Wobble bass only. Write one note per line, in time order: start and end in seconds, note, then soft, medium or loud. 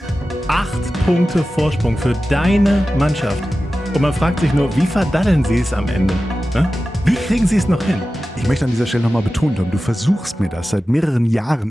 0.43 0.62 F#1 loud
1.71 1.79 F#2 medium
1.80 3.08 B1 loud
3.30 4.27 B1 loud
4.37 4.57 B1 loud
4.59 5.13 A1 medium
5.23 5.86 B1 loud
5.87 6.07 B1 loud
6.09 6.84 B1 loud
7.29 7.48 F#1 loud